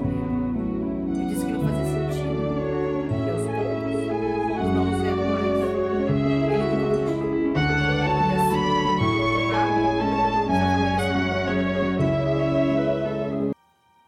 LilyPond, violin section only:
\new Staff \with { instrumentName = "Violin section" } { \time 3/4 \key a \major \tempo 4 = 121 << { fis'4 r4 fis''4 | e''4 d''4 cis''4 | e''8. gis''16 e''4 gis''4 | fis''4 d''4 cis''4 |
e''8. gis''16 e''4 r4 | fis''4 a''4 b''4 | cis'''4 gis''4 a''4 | gis''4 fis''4 cis''4 |
e''2~ e''8 r8 | } \\ { r4 fis'8 e'8 r8 b'8 | r2. | r2. | r2. |
r2. | r2. | r2. | r2. |
r2. | } >> }